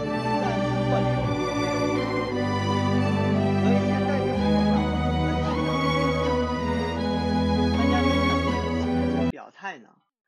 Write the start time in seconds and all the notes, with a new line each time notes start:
0.05 B1 A3 D4 G4 D5 A5
0.44 G3 G5
1.23 A1 D4 F#4 B4 D6
1.96 C4 C6
2.33 G1 B3 G4 D5 B5
3.00 A3 A5
3.35 G3 B3 G4 E5 G5
3.72 D5
4.05 C5
4.38 D#2 G#3 D#4 B4 G#5
4.57 B3 D#5
4.74 F#3 D#4 B4 F#5
4.93 B3 D#5
5.13 D#4 B4
5.32 B3 D#5
5.51 C#4 D#4 B4 C#6
5.68 B3 D#5
5.87 D#4 B4
6.04 B3 D#5
6.23 B3 D#4 B4 B5
6.41 B3 D#5
6.59 E2 G#3 A#3 B4 A#5
6.78 B3 G#4
6.96 G#3 B4 G#5
7.16 B3 G#4
7.36 G#3 B4
7.56 B3 G#4
7.75 G#3 C#4 B4 C#5 C#6
7.94 B3 G#4
8.12 G#3 B4
8.30 B3 G#4
8.48 G#3 B3 B4 B5
8.65 B3 G#4
8.83 G3 B3 B4 G5
9.01 C#4 C#5
9.19 E3 B3 B4 E5